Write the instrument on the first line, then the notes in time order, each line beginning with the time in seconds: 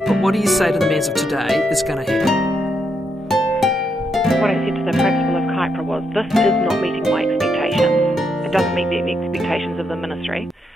nylon-string guitar
Already playing: G4 E5
0.06 C#3 G3 A#3
0.46 F#4 D5
0.81 E4 C#5
1.15 D4 A#4
1.49 G4 E5
2.07 E4 C#5
2.20 D#3 G3
2.25 C4 D#5 A#5
3.31 C5 A5
3.63 A#4 G5
4.14 A4 F5
4.24 E3 A#3
4.28 C4 G4 E5
4.93 E3 A#3 C4
4.99 A#4 G5
6.30 D#3 A3
6.34 C4 A4 F5
6.70 G4 D#5
7.05 D#4 C5
7.40 F4 D5
7.72 D3 F3 A#3
7.78 D#4 C5
8.17 D4 A#4
8.53 F2 F3
8.57 C4 F4 A#4
9.34 F2 F3
9.40 C4 A4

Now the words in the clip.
But what do you say to them as of today is going to happen? Well, what I said to the principal of Kaipara was, "This is not meeting my expectations. It doesn't meet the expectations of the ministry."